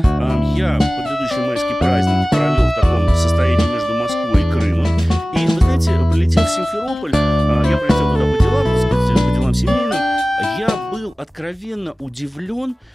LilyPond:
<<
  \new Staff \with { instrumentName = "Soprano saxophone" } { \time 11/8 \key d \mixolydian \tempo 4 = 118 r4. fis''8 e''8 d''8 d''8 fis''4 e''4 | d''1~ d''8 r4 | r4. e''4 r8 d''4 c''8 b'8 a'8~ | a'4 b'4 r8 d''8 g''4. r4 | }
  \new Staff \with { instrumentName = "Clean electric guitar" } { \time 11/8 \key d \mixolydian fis'8 e'4 d'4 c'8 d'4 e'8 fis'4 | fis'8 e'4 d'4 c'8 d'4 e'8 fis'4 | fis'8 e'4 d'4 c'8 d'4 e'8 fis'4 | fis'8 e'4 d'4 c'8 d'4 e'8 fis'4 | }
  \new Staff \with { instrumentName = "Picked electric bass" } { \clef bass \time 11/8 \key d \mixolydian d,2 r4. fis,4 d8 b,,16 r16 | e,2 r4 e,2 e8 | e,2 r4 d,4. d,4 | g,,8 b,,8 b,,2 r2 r8 | }
  \new DrumStaff \with { instrumentName = "Drums" } \drummode { \time 11/8 <hh bd>8 hh8 hh8 <hh sn>8 <hh sn>8 hh8 hh8 hh8 hh8 <hh sn>8 <hh bd>8 | <hh bd>8 <hh bd>8 hh8 <hh sn>8 hh8 hh8 <hh bd>8 sn8 sn16 sn16 sn8 sn16 sn16 | <hh bd>8 hh8 hh8 <hh sn>8 hh8 hh8 hh8 hh8 hh8 <hh sn>8 hh8 | <hh bd>8 hh8 hh8 <hh sn>8 hh8 hh8 hh8 hh8 hh8 <hh sn>8 hh8 | }
>>